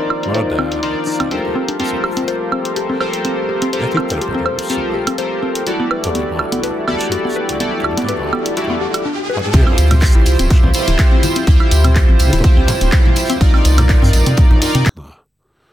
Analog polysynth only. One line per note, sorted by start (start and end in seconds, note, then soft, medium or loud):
0.00 0.80 D#4 medium
0.00 0.80 F4 medium
0.00 0.80 A#4 medium
0.00 0.80 C5 medium
0.00 0.80 D5 medium
0.83 1.28 D#4 medium
0.83 1.28 F4 medium
0.83 1.28 A#4 medium
0.83 1.28 C5 medium
0.83 1.29 D5 medium
1.31 1.77 F4 medium
1.31 1.77 G4 medium
1.31 1.77 A4 medium
1.31 1.77 A#4 medium
1.31 1.77 C5 medium
1.79 2.98 F4 medium
1.79 2.98 G4 medium
1.79 2.98 A4 medium
1.79 2.98 A#4 medium
1.79 2.98 C5 medium
3.00 3.70 F4 medium
3.00 3.70 G4 medium
3.00 3.70 A4 medium
3.00 3.70 A#4 medium
3.00 3.71 C5 loud
3.73 4.67 F4 medium
3.73 4.67 G4 medium
3.73 4.67 A4 medium
3.73 4.67 A#4 medium
3.73 4.67 C5 medium
4.70 5.16 F4 medium
4.70 5.16 G4 medium
4.70 5.16 A4 medium
4.70 5.16 A#4 medium
4.70 5.16 C5 medium
5.18 5.64 F4 medium
5.18 5.64 G4 medium
5.18 5.64 A4 medium
5.18 5.64 A#4 medium
5.18 5.64 C5 medium
5.67 6.85 E4 medium
5.67 6.85 F#4 medium
5.67 6.85 G4 medium
5.67 6.85 A4 medium
5.67 6.85 D5 medium
6.87 7.57 E4 medium
6.87 7.57 F#4 medium
6.87 7.57 G4 medium
6.87 7.58 A4 medium
6.87 7.58 D5 loud
7.60 8.54 E4 medium
7.60 8.54 F#4 medium
7.60 8.54 G4 medium
7.60 8.54 A4 medium
7.60 8.54 D5 medium
8.57 9.03 E4 medium
8.57 9.03 F#4 medium
8.57 9.03 G4 medium
8.57 9.03 A4 medium
8.57 9.03 D5 medium
9.54 10.72 E4 medium
9.54 10.72 F4 medium
9.54 10.72 G4 medium
9.54 10.72 C5 medium
10.74 11.44 E4 loud
10.74 11.45 F4 medium
10.74 11.45 G4 medium
10.74 11.45 C5 loud
11.47 12.41 E4 medium
11.47 12.41 F4 medium
11.47 12.41 G4 medium
11.47 12.41 C5 medium
12.44 12.90 E4 medium
12.44 12.90 F4 medium
12.44 12.90 G4 medium
12.44 12.90 C5 medium
12.93 13.38 C5 medium
13.41 14.59 D#4 medium
13.41 14.59 F4 medium
13.41 14.59 A#4 medium
13.41 14.59 D5 loud
14.62 14.89 D#4 medium
14.62 14.89 F4 medium
14.62 14.89 A#4 medium
14.62 14.89 D5 loud